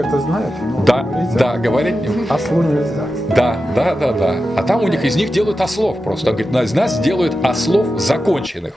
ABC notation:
X:1
M:3/4
L:1/16
Q:1/4=108
K:D#phr
V:1 name="Felt piano"
g8 f4 | d4- d B c2 c4 | e6 G2 A4 | B8 B4 |
d6 G2 A4 |]
V:2 name="Felt piano" clef=bass
(3D,,2 D2 F,2 (3D2 F,2 A,,2 (3F,2 A,,2 F,2 | (3D,,2 G2 G,2 (3G2 G,2 D,2 (3G,2 D,2 G,2 | (3E,,2 E2 G,2 (3E2 G,2 B,,2 (3G,2 B,,2 G,2 | (3D,,2 F2 F,2 (3F2 F,2 D,2 (3F,2 D,2 F,2 |
D,, A, F, D A,, A, F, D2 A, F, D |]